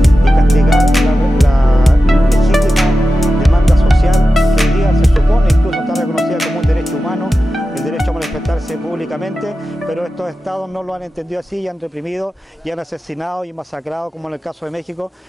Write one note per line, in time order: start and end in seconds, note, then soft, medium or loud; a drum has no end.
0.00 1.83 E3 medium
0.00 1.18 F#3 medium
0.00 1.83 G3 medium
0.00 1.82 A3 medium
0.00 1.83 B3 medium
0.00 0.27 D4 medium
0.00 1.83 D4 medium
0.00 1.82 A4 medium
0.00 1.82 F#6 loud
0.04 1.37 E1 loud
0.04 0.26 E3 medium
0.04 1.84 B4 medium
0.04 kick loud
0.04 closed hi-hat medium
0.27 0.49 E3 medium
0.27 0.70 G5 medium
0.50 0.94 E3 medium
0.50 closed hi-hat medium
0.72 1.86 D4 loud
0.72 0.94 F#5 medium
0.72 closed hi-hat medium
0.80 closed hi-hat medium
0.88 closed hi-hat medium
0.95 1.16 E3 medium
0.95 clap loud
0.95 closed hi-hat medium
1.18 1.86 E3 medium
1.41 1.84 E1 loud
1.41 kick loud
1.41 closed hi-hat medium
1.63 1.86 F#4 medium
1.86 3.41 D1 loud
1.86 2.08 D3 medium
1.86 5.46 D3 medium
1.86 5.46 F#3 medium
1.86 5.46 A3 medium
1.86 5.46 D4 medium
1.86 5.46 E4 medium
1.86 3.66 C#5 medium
1.86 5.46 F#5 medium
1.86 kick loud
1.86 closed hi-hat medium
2.09 2.31 D3 medium
2.09 2.52 E5 medium
2.32 2.76 D3 medium
2.32 closed hi-hat medium
2.54 3.91 E4 medium
2.54 2.76 D5 medium
2.54 closed hi-hat medium
2.62 closed hi-hat medium
2.69 closed hi-hat medium
2.77 2.99 D3 medium
2.77 clap loud
2.77 closed hi-hat medium
3.00 3.67 D3 medium
3.23 closed hi-hat medium
3.45 3.67 D1 loud
3.45 4.82 D5 medium
3.45 kick medium
3.68 3.90 D1 loud
3.68 3.90 D3 medium
3.68 5.48 D5 medium
3.68 kick loud
3.68 closed hi-hat medium
3.91 4.83 D1 loud
3.91 4.12 D3 medium
3.91 4.33 F#5 medium
3.91 kick medium
4.13 4.58 D3 medium
4.13 closed hi-hat medium
4.36 5.50 E4 loud
4.36 4.58 E5 medium
4.36 open hi-hat medium
4.59 4.81 D3 medium
4.59 clap loud
4.59 closed hi-hat medium
4.82 5.03 A1 loud
4.82 5.50 D3 medium
5.04 5.48 D1 loud
5.04 kick loud
5.04 closed hi-hat medium
5.16 cross-stick medium
5.27 5.50 D5 medium
5.50 9.10 E3 medium
5.50 5.71 E3 medium
5.50 9.10 G3 medium
5.50 12.73 A3 medium
5.50 9.10 B3 medium
5.50 9.10 D4 medium
5.50 9.10 E4 medium
5.50 12.73 E4 medium
5.50 9.10 A4 medium
5.50 12.73 D5 medium
5.50 12.73 F#6 medium
5.50 kick loud
5.50 closed hi-hat medium
5.73 5.94 E3 medium
5.73 6.15 F#5 medium
5.95 6.40 E3 medium
5.95 closed hi-hat medium
6.18 7.54 D4 loud
6.18 6.39 E5 medium
6.18 closed hi-hat medium
6.41 6.62 E3 medium
6.41 clap loud
6.41 closed hi-hat medium
6.63 7.30 E3 medium
6.63 kick medium
6.86 closed hi-hat medium
7.09 8.45 F#3 medium
7.32 7.53 E3 medium
7.32 kick loud
7.32 closed hi-hat medium
7.54 7.76 E3 medium
7.54 7.97 G5 medium
7.77 8.21 E3 medium
7.77 closed hi-hat medium
7.99 9.13 D4 loud
7.99 8.21 F#5 medium
7.99 kick medium
7.99 closed hi-hat medium
8.22 8.44 E3 medium
8.22 clap loud
8.22 closed hi-hat medium
8.45 9.13 E3 medium
8.45 kick medium
8.68 closed hi-hat medium
8.91 9.13 F#4 medium
9.13 9.35 D3 medium
9.13 12.74 D3 medium
9.13 12.74 F#3 medium
9.13 10.94 D4 medium
9.13 12.74 E4 medium
9.13 12.74 C#5 medium
9.36 9.58 D3 medium
9.36 9.79 E5 medium
9.59 10.03 D3 medium
9.81 11.18 E4 medium
9.81 10.03 D5 medium
10.04 10.26 D3 medium
10.28 10.94 D3 medium
10.73 12.09 D5 medium
10.95 11.17 D3 medium
10.95 12.75 B3 medium
11.18 11.40 D3 medium
11.18 11.61 F#5 medium
11.41 11.85 D3 medium
11.63 12.77 E4 medium
11.63 11.85 E5 medium
11.87 12.08 D3 medium
12.10 12.77 D3 medium
12.55 12.77 D5 medium